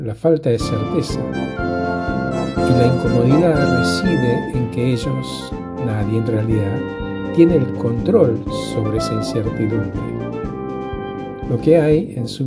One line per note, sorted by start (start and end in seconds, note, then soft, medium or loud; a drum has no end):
0.59 1.02 F2 medium
0.59 4.25 C3 medium
0.59 1.06 D3 medium
0.59 4.26 A3 medium
0.59 1.06 A4 medium
0.59 1.06 C5 medium
0.59 1.06 D5 loud
0.59 1.06 D6 loud
0.59 concert bass drum medium
0.59 snare medium
0.59 crash medium
0.73 snare medium
0.85 0.94 A3 medium
0.85 0.94 C4 medium
0.85 0.94 F4 medium
0.85 snare medium
1.08 1.50 C2 medium
1.08 1.32 C3 medium
1.08 1.55 A4 medium
1.08 1.33 C5 loud
1.08 1.55 C5 medium
1.08 1.14 C6 medium
1.08 concert bass drum medium
1.08 snare medium
1.32 1.45 G3 medium
1.32 1.43 A3 medium
1.32 1.43 C4 medium
1.32 1.43 F4 medium
1.32 1.56 G5 loud
1.32 1.39 G6 loud
1.32 snare medium
1.57 2.00 F2 medium
1.57 2.28 F3 medium
1.57 2.53 A4 medium
1.57 2.53 C5 medium
1.57 2.32 F5 loud
1.57 2.33 F6 loud
1.57 concert bass drum medium
1.83 1.92 A3 medium
1.83 1.92 C4 medium
1.83 1.92 F4 medium
1.83 snare medium
2.07 2.49 C2 loud
2.07 concert bass drum medium
2.07 snare medium
2.31 2.43 E3 loud
2.31 2.41 A3 medium
2.31 2.41 C4 medium
2.31 2.41 F4 medium
2.31 2.55 E5 loud
2.31 2.55 E6 loud
2.31 snare medium
2.44 snare medium
2.56 2.98 F2 loud
2.56 3.03 F3 loud
2.56 3.03 A4 loud
2.56 3.03 C5 medium
2.56 3.03 F5 loud
2.56 3.02 F6 loud
2.56 concert bass drum medium
2.56 snare medium
2.56 crash soft
2.69 snare medium
2.81 2.90 A3 medium
2.81 2.90 C4 medium
2.81 2.90 F4 medium
2.81 snare medium
3.05 3.47 C2 loud
3.05 3.28 F3 loud
3.05 3.52 A4 medium
3.05 3.52 C5 loud
3.05 3.16 F5 loud
3.05 3.11 F6 loud
3.05 concert bass drum medium
3.05 snare medium
3.29 3.53 E3 loud
3.29 3.39 A3 medium
3.29 3.39 C4 loud
3.29 3.39 F4 medium
3.29 3.41 E5 loud
3.29 3.36 E6 loud
3.29 snare medium
3.54 3.96 F2 loud
3.54 4.00 F3 loud
3.54 4.01 A4 medium
3.54 4.01 C5 medium
3.54 4.01 F5 loud
3.54 4.01 F6 loud
3.54 concert bass drum medium
3.79 3.88 A3 medium
3.79 3.88 C4 medium
3.79 3.88 F4 medium
3.79 snare medium
4.03 4.45 C2 medium
4.03 4.50 A3 loud
4.03 4.27 A4 medium
4.03 4.16 C5 medium
4.03 4.51 A5 loud
4.03 4.50 A6 loud
4.03 concert bass drum medium
4.03 snare medium
4.29 4.38 A3 medium
4.29 4.38 C4 medium
4.29 4.38 F4 medium
4.29 snare medium
4.41 snare medium
4.52 4.95 F2 medium
4.52 6.46 C3 medium
4.52 6.46 C4 medium
4.52 4.88 A4 medium
4.52 4.88 A5 medium
4.52 concert bass drum medium
4.52 snare medium
4.52 crash soft
4.78 4.87 A3 soft
4.78 4.87 C4 medium
4.78 4.87 F4 soft
4.78 snare soft
4.90 5.02 A#4 medium
4.90 4.97 A#5 medium
4.90 snare soft
5.02 5.44 C2 medium
5.02 5.37 C5 medium
5.02 5.37 C6 medium
5.02 concert bass drum medium
5.27 5.36 A3 medium
5.27 5.36 C4 medium
5.27 5.38 F4 soft
5.27 snare soft
5.40 5.46 A#4 medium
5.40 5.46 A#5 medium
5.52 5.93 F2 medium
5.52 5.63 A4 medium
5.52 5.58 A5 medium
5.52 concert bass drum medium
5.52 snare medium
5.76 5.85 A3 medium
5.76 5.85 C4 medium
5.76 5.87 F4 soft
5.76 5.88 A4 medium
5.76 5.88 A5 medium
5.76 snare medium
5.88 6.01 G4 medium
5.88 5.94 G5 medium
5.88 snare soft
6.01 6.43 C2 medium
6.01 6.38 F4 medium
6.01 6.36 F5 medium
6.01 concert bass drum medium
6.01 snare medium
6.26 6.35 A3 medium
6.26 6.35 C4 medium
6.26 6.36 F4 medium
6.26 snare soft
6.37 6.44 A4 medium
6.37 6.43 A5 medium
6.37 snare soft
6.50 6.92 G2 medium
6.50 8.43 E3 medium
6.50 8.44 C4 medium
6.50 8.19 A#4 medium
6.50 8.19 A#5 medium
6.50 concert bass drum medium
6.50 snare medium
6.74 6.83 G3 medium
6.74 6.84 C4 medium
6.74 6.85 E4 medium
6.74 snare soft
6.87 snare soft
6.99 7.37 G2 medium
6.99 concert bass drum medium
7.24 7.33 G3 medium
7.24 7.33 C4 medium
7.24 7.34 E4 medium
7.24 snare soft
7.49 7.90 G2 medium
7.49 concert bass drum medium
7.49 snare medium
7.73 7.83 G3 medium
7.73 7.83 C4 medium
7.73 7.83 E4 medium
7.73 snare medium
7.85 snare soft
7.98 8.39 G2 medium
7.98 concert bass drum medium
7.98 snare medium
8.22 8.32 G3 medium
8.22 8.32 C4 medium
8.22 8.32 E4 medium
8.22 snare soft
8.35 snare medium
8.46 8.88 A1 medium
8.46 10.44 F3 medium
8.46 9.42 C4 medium
8.46 8.82 C5 loud
8.46 8.82 C6 medium
8.46 concert bass drum medium
8.46 snare medium
8.46 crash soft
8.71 8.80 F3 medium
8.71 8.81 A3 medium
8.71 8.80 C4 medium
8.71 8.82 F4 medium
8.71 snare medium
8.84 8.97 D5 medium
8.84 8.90 D6 medium
8.84 snare medium
8.96 9.38 A1 medium
8.96 9.31 E5 loud
8.96 9.31 E6 medium
8.96 concert bass drum medium
9.20 9.30 F3 medium
9.20 9.30 A3 medium
9.20 9.30 C4 medium
9.20 9.29 F4 medium
9.20 snare soft
9.33 9.39 D5 loud
9.33 9.39 D6 medium
9.45 9.87 A#1 medium
9.45 10.44 G3 medium
9.45 9.69 C5 loud
9.45 9.52 C6 medium
9.45 concert bass drum medium
9.45 snare medium
9.70 9.80 F3 medium
9.70 9.80 G3 medium
9.70 9.80 D4 medium
9.70 9.79 G4 medium
9.70 9.82 A#4 medium
9.70 9.76 A#5 medium
9.70 snare medium
9.82 snare soft
9.94 10.36 A#1 medium
9.94 10.18 F4 medium
9.94 10.01 F5 medium
9.94 concert bass drum medium
9.94 snare medium
10.18 10.28 F3 medium
10.18 10.28 G3 medium
10.18 10.28 D4 medium
10.18 10.28 G4 medium
10.18 10.26 G4 medium
10.18 10.30 G5 medium
10.18 snare soft
10.31 10.44 A4 medium
10.31 10.44 A5 medium
10.31 snare medium
10.43 10.85 C2 medium
10.43 12.16 E3 medium
10.43 12.16 C4 medium
10.43 11.92 G4 medium
10.43 11.91 G5 medium
10.43 concert bass drum medium
10.43 snare medium
10.68 10.78 E3 soft
10.68 10.78 C4 medium
10.68 10.77 G4 soft
10.68 snare soft
10.80 snare soft
10.92 11.34 G1 medium
10.92 concert bass drum medium
11.18 11.27 E3 medium
11.18 11.27 C4 medium
11.18 11.27 G4 soft
11.18 snare soft
11.42 11.83 C2 medium
11.42 concert bass drum medium
11.42 snare medium
11.67 11.76 E3 soft
11.67 11.76 C4 soft
11.67 11.76 G4 soft
11.91 12.33 G1 medium
11.91 concert bass drum medium
11.91 snare medium
12.16 12.25 E3 soft
12.16 12.25 C4 medium
12.16 12.26 G4 soft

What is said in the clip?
la falta de certeza. Y la incomodidad reside en que ellos, nadie en realidad, tiene el control sobre esa incertidumbre. Lo que hay en su